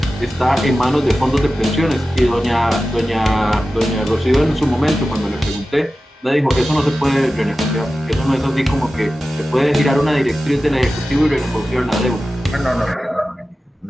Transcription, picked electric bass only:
\new Staff \with { instrumentName = "Picked electric bass" } { \clef bass \time 4/4 \key g \minor \tempo 4 = 111 g,,8 f,,8 g,,8 g,,8 g,,8 g,,8 g,,8 f,,8 | g,,8 f,,8 g,,8 g,,8 g,,8 g,,8 g,,8 f,,8 | g,,8 f,,8 g,,8 d,8 r2 | ees,8 ees,8 ees,8 ees,8 ees,8 ees,8 ees,8 ees,8 |
ees,8 ees,8 ees,4 ees,8 ees,8 ees,8 a,,8 | bes,,8 bes,,8 bes,,8 bes,,8 bes,,8 bes,,8 bes,,8 bes,,8 | }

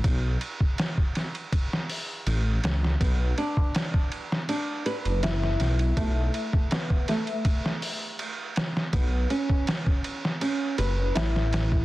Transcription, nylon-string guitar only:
\new Staff \with { instrumentName = "Nylon-string guitar" } { \time 4/4 \key b \minor \tempo 4 = 81 r1 | b8 d'8 r4 d'8 b'8 e'4 | a8 r8 b8 a8 r2 | b8 cis'8 r4 cis'8 b'8 e'4 | }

